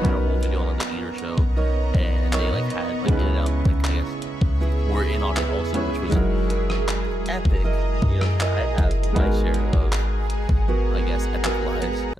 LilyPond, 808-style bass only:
\new Staff \with { instrumentName = "808-style bass" } { \clef bass \time 4/4 \key gis \minor \tempo 4 = 79 b,,4 r8. b,,8. b,,8. b,16 r8 | cis,8. cis,8 r8 cis,4. e,16. cis,16. | fis,,4~ fis,,16 e,,8 fis,,8. fis,8. ais,,16 fis,,8 | gis,,8. gis,,4 gis,,2~ gis,,16 | }